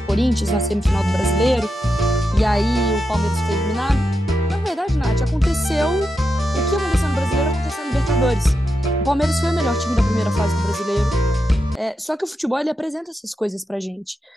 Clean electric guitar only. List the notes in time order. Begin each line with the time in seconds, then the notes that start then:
0.47 F4 A4 D5 F5
1.22 F4 A4 D5 F5
1.98 F4 A4 D5 F5
2.75 F4 A4 D5 F5
3.51 E4 G4 A#4 E5
4.28 E4 G4 A#4 E5
5.04 E4 G4 A#4 E5
5.79 E4 G4 A#4 E5
6.55 F4 A4 D5 F5
7.31 F4 A4 D5 F5
8.07 F4 A4 D5 F5
8.84 F4 A4 D5 F5
9.60 E4 G4 A#4 E5
10.36 E4 G4 A#4 E5
11.11 E4 G4 A#4 E5